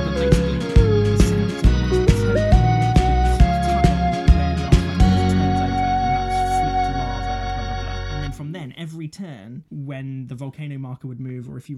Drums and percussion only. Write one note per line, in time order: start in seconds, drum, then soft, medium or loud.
0.16 snare soft
0.32 kick medium
0.32 snare loud
0.32 hi-hat pedal medium
0.60 snare soft
0.68 snare soft
0.76 kick loud
0.76 snare soft
1.04 snare soft
1.20 kick medium
1.20 snare loud
1.20 hi-hat pedal medium
1.48 snare soft
1.64 kick medium
1.64 snare soft
1.92 snare soft
2.08 kick medium
2.08 snare loud
2.08 hi-hat pedal medium
2.36 snare soft
2.52 kick loud
2.52 snare soft
2.81 snare soft
2.96 kick medium
2.96 snare loud
2.96 hi-hat pedal medium
3.24 snare soft
3.40 kick medium
3.40 snare soft
3.68 snare soft
3.84 kick medium
3.84 snare loud
3.84 hi-hat pedal medium
4.12 snare soft
4.28 kick loud
4.28 snare soft
4.56 snare soft
4.72 kick medium
4.72 snare loud
4.72 hi-hat pedal medium
5.00 kick medium
5.00 crash medium